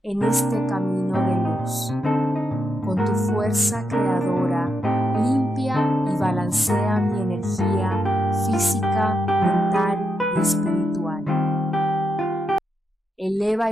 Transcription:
0.21 C3 A#3 D4 A#4
0.52 D4
1.14 A2 C4 D#4 G4
1.45 D#4
1.59 A#2
1.89 C3
2.03 D3 C4 D#4 A4
2.36 D#4
2.51 A#2
2.83 A2
2.97 G#2 A#3 F#4 A#4
3.28 F#4
3.44 G#2
3.74 A#2
3.91 C3 A#3 D4 A#4
4.21 D4
4.36 C3
4.67 A#2
4.83 A2 C4 D#4 G4
5.14 D#4
5.74 D3 C4 D#4 A4
6.07 D#4
6.21 A#2
6.52 A2
6.67 G#2 A#3 F#4 A#4
6.96 F#4
7.12 A#2
7.43 G#2
7.58 G2 G3 A#3 F4 A4
7.90 A#3 F4 A4
8.05 G4
8.53 F4
8.83 G4
9.28 G4
9.42 F3 G#3 D#4 F4
9.74 G#4
10.20 B4
10.35 E3 G#3 D4 E4
10.66 D4 E4
11.27 D#3 G3 C4 F4 G4
11.73 G4
12.19 F4
12.49 G4

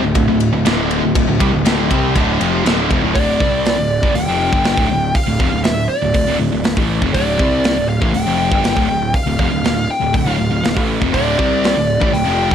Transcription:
0.03 D1 D2 A2
0.15 D1 D2 A2, kick, ride
0.28 D1 D2 A2
0.40 ride
0.52 D1 D2 A2
0.65 D1 D2 A2 D3, snare, ride
0.91 ride
1.02 D1 D2 A2
1.14 D1 D2 A2, kick, ride
1.28 D1 D2 A2
1.40 C2 C3 G3, kick, ride
1.52 D1 D2 A2
1.65 D1 D2 A2 D3, snare, ride
1.90 C2 C3 G3 C4, kick, ride
2.15 D1 D2 A2 D3, kick, ride
2.40 F1 F2 C3 F3, ride
2.65 D1 D2 A2 D3, snare, ride
2.91 F1 F2 C3, kick, ride
3.02 D1 D2 A2
3.15 D1 D2 A2 D3 D5, kick, open hi-hat
3.40 C2 C3 G3 C4, kick
3.65 snare, open hi-hat
3.78 D1 D2 A2
4.03 A1 A2 E3, kick
4.15 D1 D2 A2 G5, open hi-hat
4.28 F1 F2 C3 F3
4.53 G1 G2 D3 G3, kick
4.64 snare, open hi-hat
4.77 D1 D2 A2, kick
4.90 D1 D2 A2
5.15 F5, kick, open hi-hat
5.27 D1 D2 A2
5.40 F1 F2 C3, kick
5.51 D1 D2 A2
5.64 D1 D2 A2 E5, snare, open hi-hat
5.89 D5
6.02 D1 D2 A2
6.14 D1 D2 A2, kick, open hi-hat
6.27 D1 D2 A2
6.39 D1 D2 A2
6.52 D1 D2 A2
6.64 D1 D2 A2, snare, open hi-hat
6.77 A1 A2 E3 A3, kick
7.01 F1 F2 C3, kick
7.13 D1 D2 A2 D3 D5, kick, open hi-hat
7.38 C2 C3 G3 C4, kick
7.64 snare, open hi-hat
7.76 D1 D2 A2
7.89 F5
8.00 A1 A2 E3, kick
8.12 D1 D2 A2 G5, open hi-hat
8.26 F1 F2 C3 F3
8.51 G1 G2 D3 G3, kick
8.64 snare, open hi-hat
8.76 D1 D2 A2, kick
8.89 D1 D2 A2
9.14 F5, kick, open hi-hat
9.26 D1 D2 A2
9.38 F1 F2 C3 F5, kick
9.50 D1 D2 A2
9.63 D1 D2 A2, snare, open hi-hat
9.91 G5
10.00 D1 D2 A2
10.12 D1 D2 A2 F5, kick, open hi-hat
10.25 D1 D2 A2
10.38 D1 D2 A2
10.50 D1 D2 A2
10.63 D1 D2 A2, snare, open hi-hat
10.75 A1 A2 E3 A3, kick
11.01 F1 F2 C3, kick
11.14 D1 D2 A2 D3 D5, kick, open hi-hat
11.37 C2 C3 G3 C4, kick
11.64 snare, open hi-hat
11.76 D1 D2 A2
12.00 A1 A2 E3, kick
12.13 D1 D2 A2 G5, open hi-hat
12.25 F1 F2 C3 F3
12.50 G2 D3 G3

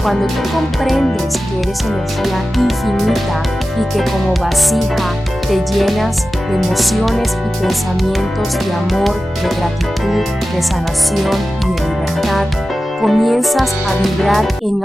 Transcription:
0.00 B1 B2 C4 D#4 A4 B4, kick, closed hi-hat
0.29 snare, closed hi-hat
0.35 C4 D#4 A4 B4
0.44 D#2, snare, closed hi-hat
0.73 C4 D#4 A4 B4, kick, closed hi-hat
0.89 E2 E3 D4 E4 G4 B4, kick, closed hi-hat
1.19 D2 D5 B5, closed hi-hat
1.34 B1 A5, snare, closed hi-hat
1.63 B4 G5, kick, closed hi-hat
1.79 G1 G2 D4 F4 G4 B4, kick, closed hi-hat
2.09 snare, closed hi-hat
2.16 D4 F4 G4 B4
2.24 B1, snare, closed hi-hat
2.53 D4 F4 G4 B4, kick, closed hi-hat
2.70 C2 C3 C4 E4 G4 B4, kick, closed hi-hat
2.99 A1, closed hi-hat
3.07 C4 E4 G4 D5
3.15 G1, snare, closed hi-hat
3.44 C4 E4 G4 B4, kick, closed hi-hat
3.60 G1 C4 E4 G4 D5, kick, snare, closed hi-hat
3.91 closed hi-hat
3.98 C4 E4 G4 C5
4.06 C2 D5 B5, snare, closed hi-hat
4.35 B4 G5, kick, closed hi-hat
4.51 D2 D3 D4 F#4 A4 D5, kick, closed hi-hat
4.81 B1, closed hi-hat
4.89 D4 F#4 A4 E5
4.97 A1, snare, closed hi-hat
5.26 D4 F#4 A4 C5, kick, closed hi-hat
5.42 C2 D4 F#4 A4 D5, kick, snare, closed hi-hat
5.72 snare, closed hi-hat
5.79 D4 F#4 A4 D5
5.88 F#1 A4 F#5, snare, closed hi-hat
6.17 C5 A5, kick, closed hi-hat
6.33 G1 G2 D4 F#4 G4 B4, kick, closed hi-hat
6.63 A1, closed hi-hat
6.70 D4 F#4 G4 B4
6.79 B1, snare, closed hi-hat
7.08 D4 F#4 G4 B4, kick, closed hi-hat
7.24 A1 D4 F#4 G4 B4, kick, snare, closed hi-hat
7.54 closed hi-hat
7.62 D4 F#4 G4 B4
7.69 F#1 A4 F#5, snare, closed hi-hat
7.99 D4 B4, kick, closed hi-hat
8.15 G1 G2 C4 E4 G4 B4, kick, closed hi-hat
8.44 C2, closed hi-hat
8.53 C4 E4 G4 D5
8.60 G2, snare, closed hi-hat
8.90 C4 E4 G4 B4, kick, closed hi-hat
9.05 E1 E3 D4 E4 G#4 B4, kick, closed hi-hat
9.36 E5, snare, closed hi-hat
9.43 D4 E4 G#4 B4
9.51 G#1 G#5, snare, closed hi-hat
9.81 D4 E4 G#4 B4 B5, kick, closed hi-hat
9.97 A1 A2 E4 G4 A4 C5, kick, closed hi-hat
10.26 C2 G4 E5, closed hi-hat
10.41 E2 C5 A5, snare, closed hi-hat
10.71 B4 G5, kick, closed hi-hat
10.87 D2 D3 E4 G4 C5 D5, kick, closed hi-hat
11.16 snare, closed hi-hat
11.25 E4 G4 C5 D5
11.32 C2 C5 A5, snare, closed hi-hat
11.62 E5 C6, kick, closed hi-hat
11.77 D2 D3 D4 G4 B4 D5, kick, closed hi-hat
12.07 E2, closed hi-hat
12.15 D4 G4 B4 D5
12.23 D2, snare, closed hi-hat
12.52 D4 G4 B4 E5, kick, closed hi-hat
12.68 D3 D4 F#4 A4 C5
13.06 D4 F#4 A4 D5
13.43 D4 F#4 A4 D5
13.59 G1 G2 D4 F#4 G4 B4, kick, crash
13.88 B1 D4 F#4 G4 B4, closed hi-hat
14.04 D2, snare, closed hi-hat
14.18 D4 F#4 G4 A4
14.34 closed hi-hat
14.41 D4 F#4 G4 B4
14.49 G1, kick, snare, closed hi-hat

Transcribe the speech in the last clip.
cuando tú comprendes que eres energía infinita y que como vasija te llenas de emociones y pensamientos de amor, de gratitud, de sanación y de libertad, comienzas a vibrar en